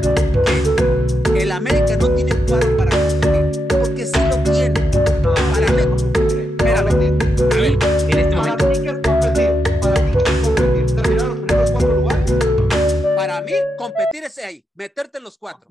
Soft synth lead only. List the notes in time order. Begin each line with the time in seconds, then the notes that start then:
0.04 D5
0.35 B4
0.65 A4
0.79 B4
1.27 A4
1.71 D5
2.02 B4
2.49 B4
2.62 A4
2.93 D5
3.24 D5
3.71 C#5
4.15 E5
4.46 D5
4.93 D5
5.24 B4
5.55 A4
5.69 B4
6.16 A4
6.60 D5
6.91 B4
7.38 B4
7.52 A4
7.83 D5
8.13 D5
8.61 C#5
9.05 E5
9.36 D5
9.84 D5
10.14 B4
10.45 A4
10.59 B4
11.06 A4
11.50 D5
11.81 B4
12.28 B4
12.42 A4
12.73 D5
13.03 D5
13.51 C#5
13.95 E5